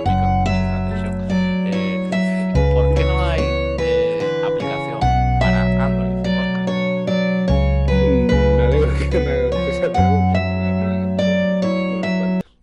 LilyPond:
<<
  \new Staff \with { instrumentName = "Steel-string acoustic guitar" } { \time 3/4 \key fis \minor \tempo 4 = 73 fis''8 e''4 d''8 cis''8 e''8 | b'8 cis''8 cis''8 b'8 b'8 cis''8 | fis''8 e''4 d''8 cis''8 d''8 | cis''8 b'8 b'8 cis''8 b'8 cis''8 |
fis''8 e''4 d''8 cis''8 e''8 | }
  \new Staff \with { instrumentName = "Nylon-string guitar" } { \clef bass \time 3/4 \key fis \minor << { r4 a4 e'4 | r4 b2 | r4 a4 d'4 | r2 b4 |
r4 a4 e'4 | } \\ { <fis, e>8 fis4 fis4 fis8 | cis8 e4 e8 d8 cis8 | b,8 fis4 fis4 fis8 | cis8 fis8 cis8 eis4 eis8 |
fis,8 fis4 fis4 fis8 | } >> }
  \new Staff \with { instrumentName = "Fingered electric bass" } { \clef bass \time 3/4 \key fis \minor fis,,2 r4 | cis,2 r4 | b,,2 r4 | cis,4 cis,2 |
fis,2 r4 | }
>>